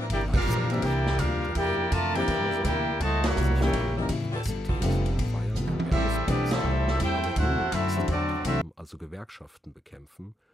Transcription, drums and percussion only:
0.10 kick, ride
0.33 kick, crash
0.46 hi-hat pedal
0.70 ride
0.82 kick, ride
1.06 snare
1.19 kick, hi-hat pedal, ride
1.55 kick, ride
1.92 kick, hi-hat pedal, ride
2.15 ride
2.28 kick, ride
2.64 kick, hi-hat pedal, ride
3.00 kick, ride
3.24 snare, ride
3.37 hi-hat pedal
3.61 snare
3.73 kick, ride
4.09 kick, hi-hat pedal, ride
4.45 kick, ride
4.69 kick
4.82 kick, hi-hat pedal, ride
5.06 ride
5.19 kick, ride
5.55 hi-hat pedal
5.67 high tom
5.80 high tom
5.92 kick, crash
6.28 kick, hi-hat pedal, ride
6.51 snare, ride
6.87 snare
7.00 kick, hi-hat pedal, ride
7.23 ride
7.36 kick, ride
7.72 kick, hi-hat pedal, ride
8.08 kick, ride
8.45 kick, hi-hat pedal, ride

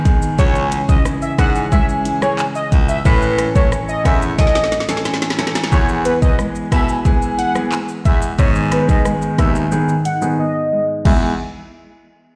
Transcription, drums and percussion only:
0.05 kick, closed hi-hat, shaker
0.22 shaker
0.39 kick, shaker
0.55 shaker
0.72 closed hi-hat, shaker
0.89 kick, shaker
1.05 cross-stick, shaker
1.22 shaker
1.38 kick, cross-stick, closed hi-hat, shaker
1.55 shaker
1.72 kick, shaker
1.89 shaker
2.05 closed hi-hat, shaker
2.22 cross-stick, shaker
2.38 clap, shaker
2.55 shaker
2.72 kick, closed hi-hat, shaker
2.89 shaker
3.05 kick, shaker
3.22 shaker
3.39 cross-stick, closed hi-hat, shaker
3.55 kick, shaker
3.72 cross-stick, shaker
3.89 shaker
4.05 kick, cross-stick, closed hi-hat, shaker
4.22 shaker
4.39 kick, snare, shaker
4.47 snare
4.55 snare, shaker
4.64 snare
4.72 snare, closed hi-hat, shaker
4.80 snare
4.89 snare, shaker
4.97 snare
5.05 snare, shaker
5.14 snare
5.22 snare, shaker
5.30 snare
5.39 snare, closed hi-hat, shaker
5.47 snare
5.55 snare, shaker
5.64 snare
5.72 kick, shaker
5.88 shaker
6.05 closed hi-hat, shaker
6.22 kick, shaker
6.39 cross-stick, shaker
6.55 shaker
6.72 kick, cross-stick, closed hi-hat, shaker
6.89 shaker
7.05 kick, shaker
7.22 shaker
7.39 closed hi-hat, shaker
7.55 cross-stick, shaker
7.72 clap, shaker
7.88 shaker
8.05 kick, closed hi-hat, shaker
8.22 shaker
8.39 kick, shaker
8.55 shaker
8.72 cross-stick, closed hi-hat, shaker
8.89 kick, shaker
9.05 cross-stick, shaker
9.22 shaker
9.38 kick, cross-stick, closed hi-hat, shaker
9.55 shaker
9.72 shaker
9.89 shaker
10.05 closed hi-hat, shaker
10.22 shaker
11.05 kick, crash

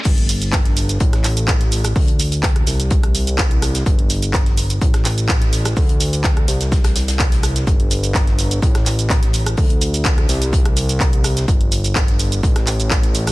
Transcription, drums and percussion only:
0.05 kick, closed hi-hat, crash, shaker
0.18 closed hi-hat
0.29 closed hi-hat, open hi-hat, shaker
0.42 closed hi-hat, shaker
0.53 kick, snare, clap, closed hi-hat, shaker
0.65 snare, closed hi-hat
0.77 closed hi-hat, open hi-hat, shaker
0.89 closed hi-hat, shaker
1.00 kick, closed hi-hat, shaker
1.13 cross-stick, snare, closed hi-hat
1.24 clap, closed hi-hat, open hi-hat, shaker
1.37 closed hi-hat, shaker
1.48 kick, snare, clap, closed hi-hat, shaker
1.61 snare, closed hi-hat
1.72 closed hi-hat, open hi-hat, shaker
1.85 cross-stick, closed hi-hat, shaker
1.96 kick, open hi-hat, shaker
2.07 closed hi-hat
2.20 closed hi-hat, open hi-hat, shaker
2.32 closed hi-hat, shaker
2.43 kick, snare, clap, closed hi-hat, shaker
2.56 cross-stick, closed hi-hat
2.67 closed hi-hat, open hi-hat, shaker
2.80 closed hi-hat, shaker
2.90 kick, closed hi-hat, shaker
3.03 cross-stick, closed hi-hat
3.15 closed hi-hat, open hi-hat, shaker
3.27 closed hi-hat, shaker
3.38 kick, snare, clap, closed hi-hat, shaker
3.51 closed hi-hat
3.62 cross-stick, closed hi-hat, open hi-hat, shaker
3.75 snare, closed hi-hat, shaker
3.86 kick, closed hi-hat, shaker
3.99 closed hi-hat
4.10 closed hi-hat, open hi-hat, shaker
4.23 closed hi-hat, shaker
4.33 kick, snare, clap, closed hi-hat, shaker
4.46 snare, closed hi-hat
4.57 closed hi-hat, open hi-hat, shaker
4.70 closed hi-hat, shaker
4.81 kick, closed hi-hat, shaker
4.94 cross-stick, snare, closed hi-hat
5.05 clap, closed hi-hat, open hi-hat, shaker
5.18 closed hi-hat, shaker
5.28 kick, snare, clap, closed hi-hat, shaker
5.42 snare, closed hi-hat
5.53 closed hi-hat, open hi-hat, shaker
5.65 cross-stick, closed hi-hat, shaker
5.77 kick, open hi-hat, shaker
5.89 closed hi-hat
6.00 closed hi-hat, open hi-hat, shaker
6.13 closed hi-hat, shaker
6.24 kick, snare, clap, closed hi-hat, shaker
6.37 cross-stick, closed hi-hat
6.48 closed hi-hat, open hi-hat, shaker
6.61 snare, closed hi-hat, shaker
6.72 kick, snare, closed hi-hat, shaker
6.84 cross-stick, snare, closed hi-hat
6.96 snare, closed hi-hat, open hi-hat, shaker
7.08 snare, closed hi-hat, shaker
7.19 kick, snare, clap, closed hi-hat, shaker
7.32 snare, closed hi-hat
7.43 cross-stick, closed hi-hat, open hi-hat, shaker
7.55 snare, closed hi-hat, shaker
7.67 kick, closed hi-hat, shaker
7.80 closed hi-hat
7.91 closed hi-hat, open hi-hat, shaker
8.04 closed hi-hat, shaker
8.15 kick, snare, clap, closed hi-hat, shaker
8.27 snare, closed hi-hat
8.39 closed hi-hat, open hi-hat, shaker
8.51 closed hi-hat, shaker
8.62 kick, closed hi-hat, shaker
8.75 cross-stick, snare, closed hi-hat
8.86 clap, closed hi-hat, open hi-hat, shaker
8.99 closed hi-hat, shaker
9.10 kick, snare, clap, closed hi-hat, shaker
9.22 snare, closed hi-hat
9.33 closed hi-hat, open hi-hat, shaker
9.46 cross-stick, closed hi-hat, shaker
9.57 kick, open hi-hat, shaker
9.70 closed hi-hat
9.81 closed hi-hat, open hi-hat, shaker
9.94 closed hi-hat, shaker
10.04 kick, snare, clap, closed hi-hat, shaker
10.18 cross-stick, closed hi-hat
10.29 closed hi-hat, open hi-hat, shaker
10.42 closed hi-hat, shaker
10.53 kick, closed hi-hat, shaker
10.65 cross-stick, closed hi-hat
10.77 closed hi-hat, open hi-hat, shaker
10.89 closed hi-hat, shaker
11.00 kick, snare, clap, closed hi-hat, shaker
11.13 closed hi-hat
11.24 cross-stick, closed hi-hat, open hi-hat, shaker
11.37 snare, closed hi-hat, shaker
11.48 kick, closed hi-hat, shaker
11.61 closed hi-hat
11.72 closed hi-hat, open hi-hat, shaker
11.84 closed hi-hat, shaker
11.95 kick, snare, clap, closed hi-hat, shaker
12.08 snare, closed hi-hat
12.19 closed hi-hat, open hi-hat, shaker
12.32 closed hi-hat, shaker
12.43 kick, closed hi-hat, shaker
12.56 cross-stick, snare, closed hi-hat
12.67 clap, closed hi-hat, open hi-hat, shaker
12.80 closed hi-hat, shaker
12.91 kick, snare, clap, closed hi-hat, shaker
13.03 snare, closed hi-hat
13.14 closed hi-hat, open hi-hat, shaker
13.27 cross-stick, closed hi-hat, shaker

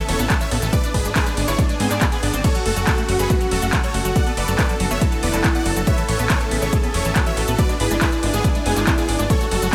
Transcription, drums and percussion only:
0.09 open hi-hat, ride
0.19 closed hi-hat, shaker
0.30 kick, clap, closed hi-hat, ride, shaker
0.41 closed hi-hat, shaker
0.51 open hi-hat, ride
0.62 closed hi-hat, shaker
0.73 kick, closed hi-hat, ride, shaker
0.84 closed hi-hat, shaker
0.94 kick, open hi-hat, ride
1.05 closed hi-hat, shaker
1.16 kick, clap, closed hi-hat, ride, shaker
1.26 closed hi-hat, shaker
1.37 open hi-hat, ride
1.48 closed hi-hat, shaker
1.58 kick, closed hi-hat, ride, shaker
1.69 closed hi-hat, shaker
1.80 open hi-hat, ride
1.91 clap, closed hi-hat, shaker
2.01 kick, clap, closed hi-hat, ride, shaker
2.12 closed hi-hat, shaker
2.23 open hi-hat, ride
2.34 closed hi-hat, shaker
2.44 kick, closed hi-hat, crash, ride, shaker
2.55 closed hi-hat, shaker
2.66 open hi-hat, ride
2.76 closed hi-hat, shaker
2.87 kick, clap, closed hi-hat, ride, shaker
2.98 closed hi-hat, shaker
3.09 open hi-hat, ride
3.19 closed hi-hat, shaker
3.30 kick, closed hi-hat, ride, shaker
3.41 closed hi-hat, shaker
3.51 open hi-hat, ride
3.62 closed hi-hat, shaker
3.73 kick, clap, closed hi-hat, ride, shaker
3.84 closed hi-hat, shaker
3.94 open hi-hat, ride
4.05 closed hi-hat, shaker
4.16 kick, closed hi-hat, ride, shaker
4.26 closed hi-hat, shaker
4.37 open hi-hat, ride
4.48 closed hi-hat, shaker
4.59 kick, clap, closed hi-hat, ride, shaker
4.69 closed hi-hat, shaker
4.80 open hi-hat, ride
4.91 shaker
5.01 kick, closed hi-hat, ride, shaker
5.12 closed hi-hat, shaker
5.23 open hi-hat, ride
5.34 clap, closed hi-hat, shaker
5.44 kick, clap, closed hi-hat, ride, shaker
5.55 closed hi-hat, shaker
5.66 open hi-hat, ride
5.76 closed hi-hat, shaker
5.87 kick, closed hi-hat, ride, shaker
5.98 closed hi-hat, shaker
6.09 open hi-hat, ride
6.19 closed hi-hat, shaker
6.30 kick, clap, closed hi-hat, ride, shaker
6.41 closed hi-hat, shaker
6.51 open hi-hat, ride
6.62 closed hi-hat, shaker
6.73 kick, closed hi-hat, ride, shaker
6.83 closed hi-hat, shaker
6.94 open hi-hat, ride
7.05 closed hi-hat, shaker
7.16 kick, clap, closed hi-hat, ride, shaker
7.26 closed hi-hat, shaker
7.37 open hi-hat, ride
7.48 closed hi-hat, shaker
7.59 kick, closed hi-hat, ride, shaker
7.69 closed hi-hat, shaker
7.80 open hi-hat, ride
7.91 closed hi-hat, shaker
8.01 kick, clap, closed hi-hat, ride, shaker
8.12 closed hi-hat, shaker
8.23 open hi-hat, ride
8.34 closed hi-hat, shaker
8.44 kick, closed hi-hat, ride, shaker
8.55 closed hi-hat, shaker
8.66 open hi-hat, ride
8.76 clap, closed hi-hat, shaker
8.87 kick, clap, closed hi-hat, ride, shaker
8.98 closed hi-hat, shaker
9.09 open hi-hat, ride
9.19 closed hi-hat, shaker
9.30 kick, closed hi-hat, ride, shaker
9.41 closed hi-hat, shaker
9.51 open hi-hat, ride
9.62 closed hi-hat, shaker

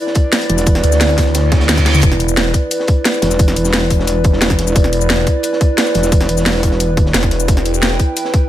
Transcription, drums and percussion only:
0.07 snare
0.15 kick, closed hi-hat
0.32 snare, closed hi-hat, cabasa
0.41 closed hi-hat, cabasa
0.50 closed hi-hat
0.58 closed hi-hat, cabasa
0.66 kick, closed hi-hat, cabasa
0.75 snare
0.83 closed hi-hat, cabasa
0.92 snare, cabasa
1.01 snare, closed hi-hat, open hi-hat, cabasa
1.09 snare
1.18 kick, snare, closed hi-hat, open hi-hat, cabasa
1.26 snare
1.35 snare, closed hi-hat, cabasa
1.52 kick, snare, closed hi-hat
1.60 snare, closed hi-hat
1.69 snare, closed hi-hat, cabasa
1.77 kick, snare, closed hi-hat, cabasa
1.85 snare, closed hi-hat
1.90 snare, closed hi-hat
1.94 snare, closed hi-hat, mid tom, cabasa
2.03 kick, closed hi-hat, cabasa
2.12 snare
2.20 closed hi-hat, cabasa
2.29 cabasa
2.37 snare, closed hi-hat, cabasa
2.45 snare
2.54 kick, closed hi-hat, cabasa
2.71 closed hi-hat, cabasa
2.80 snare
2.87 kick, closed hi-hat
3.05 snare, closed hi-hat, cabasa
3.14 cabasa
3.22 snare, closed hi-hat
3.31 snare, cabasa
3.39 kick, closed hi-hat, cabasa
3.48 snare
3.56 closed hi-hat, cabasa
3.65 snare, cabasa
3.73 snare, closed hi-hat, open hi-hat, cabasa
3.90 kick, closed hi-hat, open hi-hat, cabasa
3.99 snare
4.07 closed hi-hat, cabasa
4.24 kick, closed hi-hat
4.33 snare
4.42 snare, closed hi-hat, cabasa
4.50 kick, snare, cabasa
4.59 snare, closed hi-hat
4.67 cabasa
4.76 kick, closed hi-hat, cabasa
4.84 snare
4.93 closed hi-hat, cabasa
5.01 cabasa
5.09 snare, closed hi-hat, cabasa
5.19 snare
5.27 kick, closed hi-hat, cabasa
5.43 closed hi-hat, cabasa
5.53 snare
5.61 kick, closed hi-hat
5.78 snare, closed hi-hat, cabasa
5.86 cabasa
5.94 snare, closed hi-hat
6.03 snare, cabasa
6.12 kick, closed hi-hat, cabasa
6.21 snare
6.29 closed hi-hat, cabasa
6.37 snare, cabasa
6.46 snare, closed hi-hat, open hi-hat, cabasa
6.63 kick, closed hi-hat, open hi-hat, cabasa
6.71 snare
6.80 closed hi-hat, cabasa
6.97 kick, closed hi-hat
7.06 snare
7.14 snare, closed hi-hat, cabasa
7.23 kick, snare, cabasa
7.31 snare, closed hi-hat
7.40 cabasa
7.48 kick, closed hi-hat, cabasa
7.57 snare
7.65 closed hi-hat, cabasa
7.74 cabasa
7.83 snare, closed hi-hat, cabasa
7.91 snare
8.00 kick, closed hi-hat, cabasa
8.17 closed hi-hat, cabasa
8.25 snare
8.34 kick, closed hi-hat

